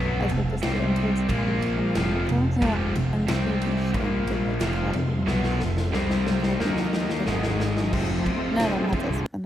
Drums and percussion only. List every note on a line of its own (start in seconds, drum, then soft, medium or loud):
0.29 ride medium
0.63 snare loud
0.63 ride medium
0.96 ride medium
1.29 kick loud
1.29 ride medium
1.62 ride medium
1.95 snare loud
1.95 ride medium
2.29 ride medium
2.62 kick loud
2.62 ride medium
2.96 ride medium
3.28 snare loud
3.28 ride loud
3.62 ride medium
3.94 kick loud
3.94 ride medium
4.27 ride medium
4.61 snare loud
4.61 ride medium
4.93 ride medium
5.27 snare medium
5.44 snare soft
5.60 snare medium
5.77 snare medium
5.93 snare medium
6.10 snare medium
6.27 snare medium
6.43 snare medium
6.60 snare medium
6.77 snare medium
6.93 snare medium
7.10 snare medium
7.26 snare medium
7.43 snare medium
7.60 snare medium
7.77 snare medium
7.93 kick loud
7.93 crash loud
8.26 kick medium
8.26 ride medium
8.60 snare loud
8.60 ride medium
8.93 kick medium
8.93 ride medium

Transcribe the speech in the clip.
Also dass der Impuls kam nicht von meiner Mutter, sondern ja. dann geschrieben, ich ähm, bin jetzt gerade eben nicht, äh, hat mir meine Mutter daraufhin dann, na, dann hat es erst